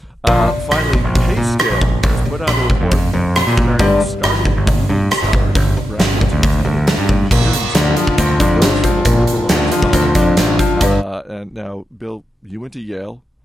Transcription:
0.27 A#1 A#2 D3 F3, kick, open hi-hat
0.49 A#2 D3
0.71 A#1 A#2 D3, cross-stick, open hi-hat
0.93 A#2 D3, kick
1.04 A#1
1.15 A#2 D3, kick, open hi-hat
1.36 A#2 D3
1.59 A#2 D3, cross-stick, open hi-hat
1.70 A#1
1.81 A#2 D3, kick
2.03 A#1 A#2 D3, kick, open hi-hat
2.25 A#2 D3
2.47 A#1 A#2 D3, cross-stick, open hi-hat
2.70 A#2 D3, kick
2.81 F2
2.91 A#2 D3, kick, open hi-hat
3.13 F2 A#2 D3
3.35 A#2 D3, cross-stick, open hi-hat
3.47 A#2
3.57 A#2 D3, kick
3.79 G1 G2 D3 G3, kick, open hi-hat
4.02 G2 D3
4.23 G1 G2 D3, cross-stick, open hi-hat
4.45 G2 D3, kick
4.57 G1
4.67 G2 D3, kick, open hi-hat
4.89 G2 D3
5.11 G2 D3, cross-stick, open hi-hat
5.23 G1
5.33 G2 D3, kick
5.55 G1 G2 D3, kick, open hi-hat
5.77 G2 D3
5.99 G1 G2 D3, snare, open hi-hat
6.21 G2 D3, kick
6.32 D2
6.43 G2 D3, kick, open hi-hat
6.65 D2 G2 D3
6.87 G2 D3, snare, open hi-hat
6.98 G2
7.09 G2 D3, kick
7.31 A#1 A#2, kick, crash
7.53 closed hi-hat
7.75 D2 D3, snare, closed hi-hat
7.96 F3, closed hi-hat
8.07 kick
8.18 D2 C4, kick, closed hi-hat
8.40 F2 D4, kick, closed hi-hat
8.62 G1 C4, snare, closed hi-hat
8.84 F3, kick, closed hi-hat
9.05 A#1 A#2, kick, closed hi-hat
9.27 closed hi-hat
9.49 D2 D3, snare, closed hi-hat
9.61 snare
9.71 F3, closed hi-hat
9.82 kick
9.93 D2 C4, kick, closed hi-hat
10.15 F2 D4, kick, closed hi-hat
10.37 A1 C4, snare, closed hi-hat
10.59 F3, kick, closed hi-hat
10.81 G1 G2, kick, closed hi-hat

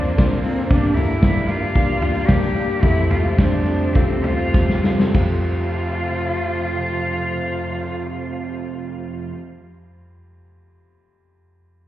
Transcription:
Already playing: F1 F2 F3 A#3 C4 D4 F4 G4 A#4 C5 D5
0.05 open hi-hat
0.17 A#3 C4 D4 F4 C5, kick, snare, hi-hat pedal, open hi-hat
0.31 F2 D3 F3 A#3 C4 F4, snare, hi-hat pedal
0.42 A#3 C4 D4 F4 A4, hi-hat pedal, open hi-hat
0.68 G1 G2 G3 A#3 D4 G4 D5, kick, hi-hat pedal, open hi-hat
0.73 G4
0.94 G2 D3 G3 A#3 D4 E4 A4, floor tom, hi-hat pedal, open hi-hat
0.98 A#3 D4 G4
1.21 A#3 D4 G4, kick, snare, hi-hat pedal, open hi-hat
1.35 G3 A#3 D4 G4
1.47 A#3 D4 F4 G4, hi-hat pedal, open hi-hat
1.75 G3 A#3 D4 G4, kick, hi-hat pedal, open hi-hat
2.01 G3 A#3 D4 G4, floor tom, hi-hat pedal, open hi-hat
2.15 open hi-hat
2.27 A#3 D4 G4, kick, snare, hi-hat pedal, open hi-hat
2.41 G2 D3 G3 A#3 D4 G4, snare, hi-hat pedal, open hi-hat
2.55 A#3 D4 G4, hi-hat pedal, open hi-hat
2.69 hi-hat pedal
2.82 F1 F2 F3 G3 A3 C4 E4 F4 G4 A4 C5, kick, hi-hat pedal, open hi-hat
3.10 F2 C3 F3 G3 A3 C4 F4 G4, floor tom, hi-hat pedal, open hi-hat
3.38 G3 A3 C4 D4 F4 C5, kick, snare, hi-hat pedal, open hi-hat
3.51 F3 A3 C4 G4
3.66 G3 A3 C4 F4 A4, hi-hat pedal, open hi-hat
3.94 F3 G3 A3 C4 F4 G4 A4, kick, hi-hat pedal, open hi-hat
4.22 F3 G3 A3 C4 F4 G4 C5, floor tom, hi-hat pedal, open hi-hat
4.54 G3 A3 C4 F4 G4, kick, snare
4.68 F2 C3 F3 A3 C4 G4, snare
4.84 G3 A3 C4 F4 A4, snare
4.99 snare
5.11 F2 C3 F3 G3 C4 F4 G4 A4 C5, kick, ride bell
5.16 A3 C4 F4 G4 A4

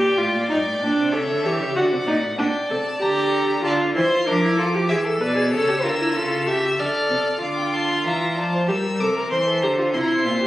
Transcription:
Already playing: A#2 G4 D5 G5
0.17 A2 F4
0.35 A#2
0.49 G2 D#4 G5
0.66 A2
0.81 A#2 D4
0.98 C3
1.13 C#3 A4 C#5 E5
1.30 D3
1.45 E3 G4 C#5
1.61 C#3
1.75 D3 F#4 D5 F#5
1.92 C3
2.07 A#2 D#4
2.23 A2
2.38 A#2 D4 D5 G5
2.69 C3 A4 A5
3.01 D3 G4 A#5
3.64 D3 F4 D5 A5
3.96 E3 E4 C5 C6
4.11 F4
4.27 F3 D4 A#4 D6
4.43 E4
4.57 F3 F4 A4
4.75 G4
4.88 E3 G#4 E5 E6
5.05 A4
5.21 B2 B4 D5
5.36 G#4
5.52 C#3 A4 C#5
5.69 G4
5.83 D3 F4 A#4
5.99 E4
6.15 C#3 F4 A4
6.47 C#3 G4 E5
6.78 D3 A4 D5 F6
7.10 C3
7.41 D3 F4 F5 D6
7.58 G5
7.74 A5 C6
7.91 F5
8.05 E3 E5 A#5
8.37 F3 D5 A5
8.54 C5
8.68 G3 G4 A#4 E6
9.00 C3 A4 D6
9.15 A#4
9.31 E3 C5 C6
9.47 A4
9.63 D3 G4 A#5
9.78 F4
9.94 C3 E4 C5 C6
10.01 A#5
10.08 C6
10.25 A#2 F4
10.42 G4

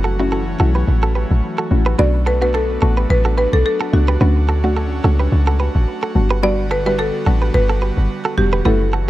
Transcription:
Already playing: F#1 E3 F#3 A3 C#4 F#4
0.04 F#4 A4
0.19 A3 C#4 D4 E4 F#4
0.32 F#4 A4
0.59 B1 A3 C#4 E4 F#4 A4
0.75 G4 B4
0.88 A1
1.03 F#4 A4
1.15 G4 B4
1.31 A1
1.58 F#4 A4
1.70 A1 A3 C#4 E4 F#4
1.86 G4 B4
1.98 B1 A3 B3 D4 F#4 B4 D5
2.26 F#4 A4 B4
2.41 A3 B3 D4 F#4 B4
2.54 F#4 A4
2.82 A1 A3 B3 D4 F#4 A4
2.97 G4 B4
3.10 A1 B4
3.25 F#4 A4
3.38 G4 B4
3.53 B1 A4
3.66 A4
3.81 F#4 A4
3.93 C#2 A3 B3 D4 F#4
4.08 G4 B4
4.20 D2 A3 C#4 D4 F#4 B4
4.49 F#4 A4
4.64 A3 C#4 D4 F#4
4.76 F#4 A4
5.04 C#2 A3 C#4 D4 F#4 A4
5.20 G4 B4
5.32 C#2
5.47 F#4 A4
5.60 G4 B4
5.75 A1
6.03 F#4 A4
6.15 G1 D3 G3 B3 D4 F#4
6.31 G4 B4
6.43 G3 B3 D4 F#4 G4 B4 D5
6.71 F#4 A4 B4
6.86 G3 B3 D4 E4 F#4 G4 B4
6.99 F#4 A4
7.26 A1 G3 B3 D4 F#4 A4
7.42 G4 B4
7.54 G1 B4
7.70 F#4 A4
7.82 G4 B4
7.97 G1
8.25 F#4 A4
8.37 E1 G3 B3 D4 F#4 G4
8.53 G4 B4
8.65 F#1 E3 F#3 A3 C#4 E4 F#4 A4 B4
8.93 F#4 A4

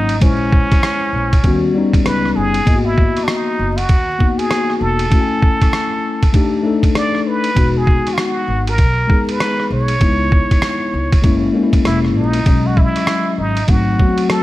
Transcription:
Already playing: G#1 F#3 A#3 C#4 D#4
0.09 ride
0.20 A#1 G#3 C#4 C5, kick, ride
0.24 E4
0.52 kick
0.72 kick, cross-stick, ride
0.83 cross-stick, hi-hat pedal, ride
1.13 A#1
1.33 kick, ride
1.43 D#2 G3 B3 C#4 F#4, kick, ride
1.74 G3 B3 C#4 D#4
1.93 kick, ride
2.05 C#2 B4, cross-stick, hi-hat pedal, ride
2.25 cross-stick
2.36 F#1 G#4
2.54 ride
2.65 G#1 A#3 B3 E4 D#5, kick, ride
2.76 F#4
2.86 E4
2.98 kick
3.17 cross-stick, ride
3.24 D4 D#4, cross-stick
3.28 hi-hat pedal, ride
3.59 F#1
3.77 F#4, ride
3.89 D#2, kick, ride
4.19 A#3 B3 D#4 F#4, kick
4.38 G#4, ride
4.51 cross-stick, hi-hat pedal, ride
4.70 cross-stick
4.80 E1 A4
4.99 ride
5.10 A3 C#4 E4 F#4, kick, ride
5.21 G#5
5.42 kick
5.61 kick, cross-stick, ride
5.73 cross-stick, hi-hat pedal, ride
6.23 kick, ride
6.32 A3 D4 D#4 G4, kick, ride
6.63 A3 D4 D#4 A4
6.83 kick, ride
6.95 D5, cross-stick, hi-hat pedal, ride
7.15 cross-stick
7.27 B4
7.44 ride
7.55 E1 G#3 B3 D#4 F#4, kick, ride
7.78 G#4
7.87 kick
8.07 cross-stick, ride
8.13 F4
8.18 F#4, cross-stick, hi-hat pedal, ride
8.48 G#1
8.67 A#4, ride
8.78 B1, kick, ride
9.07 G#3 B3 D#4 G#4, kick
9.29 B4, ride
9.40 cross-stick, hi-hat pedal, ride
9.60 cross-stick
9.70 B1 C#5
9.88 ride
10.00 C#2 G#3 B3 D#4 E4, kick, ride
10.32 kick
10.51 kick, cross-stick, ride
10.62 cross-stick, hi-hat pedal, ride
10.93 C#2
11.12 kick, ride
11.22 F#1 G#3 A#3 C#4 E4, kick, ride
11.53 G#3 A#3 C#4
11.57 D#4
11.63 E4
11.73 kick, ride
11.85 E1 E4, cross-stick, hi-hat pedal, ride
12.05 cross-stick
12.16 A#1 D#4
12.33 ride
12.46 B1 F#3 G#3 C#4 D#5, kick, ride
12.66 F#4
12.77 E4, kick
12.96 cross-stick, ride
13.07 cross-stick, hi-hat pedal, ride
13.38 G#1 D#4
13.57 ride
13.68 G#1 F#3 A3 C4 D#4 F#4, kick, ride
13.98 F#3 A3 B3 F#4, kick
14.07 C4
14.18 ride
14.30 A4, cross-stick, hi-hat pedal, ride

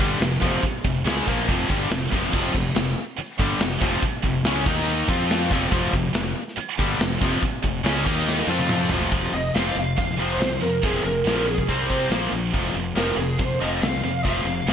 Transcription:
0.00 G1 G2 D3 G3
0.20 F1 F2 C3, snare, open hi-hat
0.42 F1 F2 C3 F3, kick
0.63 muted overdriven electric guitar stroke, muted distorted electric guitar stroke, kick, open hi-hat
0.84 F1 F2 C3, kick
1.05 C#2 C#3 G#3 C#4, snare, open hi-hat
1.26 A#1 A#2 F3 A#3, kick
1.40 snare
1.48 F1 F2 C3 F3, kick, open hi-hat
1.69 G1 G2 D3 G3, kick
1.91 F1 F2 C3, snare, open hi-hat
2.12 F1 F2 C3 F3, kick
2.33 F1 F2 C3 F3, kick, crash
2.54 F1 F2 C3, kick
2.75 F1 F2 C3, snare, open hi-hat
3.18 muted fingered electric bass stroke, muted overdriven electric guitar stroke, muted distorted electric guitar stroke, open hi-hat
3.39 G1 G2 D3 G3, kick
3.59 F1 F2 C3, snare, open hi-hat
3.81 F1 F2 C3 F3, kick
4.02 muted fingered electric bass stroke, muted overdriven electric guitar stroke, muted distorted electric guitar stroke, kick, open hi-hat
4.23 F1 F2 C3, kick
4.43 C#2 C#3 G#3, snare, open hi-hat
4.47 C#4
4.66 D#2 D#3 A#3 D#4, kick, crash
4.78 snare
5.07 F2 F3 C4 F4, kick
5.30 snare, open hi-hat
5.50 F1 F2 C3 F3, kick
5.71 F1 F2 C3 F3, kick, open hi-hat
5.93 F1 F2 C3, kick
6.13 F1 F2 C3, snare, open hi-hat
6.48 snare
6.57 muted fingered electric bass stroke, muted distorted electric guitar stroke, muted overdriven electric guitar stroke, open hi-hat
6.78 G1 G2 D3 G3, kick
6.99 F1 F2 C3, snare, open hi-hat
7.21 F1 F2 C3 F3, kick
7.42 muted overdriven electric guitar stroke, muted distorted electric guitar stroke, kick, open hi-hat
7.63 F1 F2 C3, kick
7.84 C#2 C#3 G#3 C#4, snare, open hi-hat
8.06 D#2 D#3 A#3 D#4, kick, crash
8.29 snare
8.39 snare
8.47 F2 F3 C4 F4
8.59 high tom
8.69 mid tom
8.90 F1 F2 C3 F3, floor tom
9.01 floor tom
9.11 F1 F2 C3 F3, kick, closed hi-hat
9.33 F1 F2 C3 D#5, closed hi-hat
9.54 F1 F2 C3 F3 F5, snare, closed hi-hat
9.75 F1 F2 C3 F5, closed hi-hat
9.97 F2 C3 F5, kick, closed hi-hat
10.10 snare
10.17 F1 F2 C3 F3 C5, closed hi-hat
10.38 C2 C5, closed hi-hat
10.42 F2 C3, snare
10.60 F2 C3 A#4, closed hi-hat
10.82 F1 F2 C3 F3 G#4, kick, closed hi-hat
10.96 snare
11.04 F1 F2 C3 A#4, closed hi-hat
11.24 A#1 F2 C3, snare, closed hi-hat
11.28 F3
11.48 F2 C3 G#4, closed hi-hat
11.58 kick
11.68 C2 C3 G3 C4 C5, kick, closed hi-hat
11.90 C3 G3 C4, kick, closed hi-hat
12.10 A#1 A#2 F3 A#3, snare, closed hi-hat
12.32 A#1 A#2 F3, closed hi-hat
12.53 F1 F2 C3 F3, kick, closed hi-hat
12.66 snare
12.74 F1 F2 C3, closed hi-hat
12.95 F1 F2 C3 F3 A#4, snare, closed hi-hat
13.17 F1 F2 C3 G#4, closed hi-hat
13.39 F2 C3 C5, kick, closed hi-hat
13.60 F1 F2 C3 F3 D#5, closed hi-hat
13.80 C2 F2 C3 F5, snare, closed hi-hat
14.03 F2 C3, closed hi-hat
14.24 F1 F2 C3 F3 F5, kick, closed hi-hat
14.45 F1 F2 C3, closed hi-hat
14.66 F1 F2 C3 F3, snare, closed hi-hat

